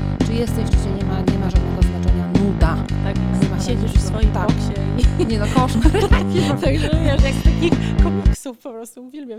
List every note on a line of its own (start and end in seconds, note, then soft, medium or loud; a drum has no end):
0.00 0.12 G1 medium
0.20 0.39 G1 medium
0.20 snare loud
0.20 ride loud
0.47 0.66 E1 medium
0.47 ride medium
0.73 0.93 F1 loud
0.73 kick loud
0.73 ride medium
1.00 1.20 F1 medium
1.00 ride medium
1.27 1.48 F1 medium
1.27 snare medium
1.27 ride medium
1.42 snare soft
1.55 1.74 F1 medium
1.55 kick medium
1.55 ride medium
1.70 snare soft
1.81 2.20 F2 medium
1.81 kick loud
1.81 ride loud
2.08 kick medium
2.08 ride medium
2.35 2.54 A1 medium
2.35 snare loud
2.35 ride medium
2.61 2.81 G1 medium
2.61 kick loud
2.61 ride medium
2.89 3.09 G1 loud
2.89 ride medium
3.15 3.34 B1 medium
3.15 ride medium
3.42 3.62 G1 medium
3.42 snare loud
3.42 ride medium
3.69 3.88 G1 medium
3.69 ride medium
3.95 4.15 G1 medium
3.95 kick loud
3.95 ride medium
4.22 4.42 G1 medium
4.22 kick medium
4.22 ride medium
4.49 4.69 G1 medium
4.49 snare loud
4.49 ride medium
4.76 4.96 G1 medium
4.76 ride medium
5.03 5.22 G1 medium
5.03 kick loud
5.03 ride loud
5.30 5.50 G1 medium
5.30 ride medium
5.57 5.77 G1 medium
5.57 snare loud
5.57 ride medium
5.84 6.03 G1 medium
5.84 kick medium
5.84 ride medium
6.11 6.49 G2 loud
6.11 kick loud
6.11 snare medium
6.38 high tom medium
6.52 high tom medium
6.65 6.84 G1 loud
6.65 mid tom medium
6.92 7.11 G#1 medium
6.92 floor tom loud
7.06 floor tom medium
7.19 7.38 A1 loud
7.19 kick loud
7.19 crash loud
7.45 7.65 A1 medium
7.45 kick loud
7.45 ride medium
7.72 7.92 A1 medium
7.72 snare loud
7.72 ride loud
7.98 8.18 G2 medium
7.98 kick loud
7.98 ride medium
8.25 8.35 A1 loud
8.25 kick medium
8.25 ride medium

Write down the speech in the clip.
czy jesteś, czy cię nie ma, nie ma żadnego znaczenia. Nuda. Tak jest. A nie ma chyba Siedzisz w swoim tak. boksie i Nie no, koszmar. Także wiesz, jak z takich komiksów po prostu uwielbiam.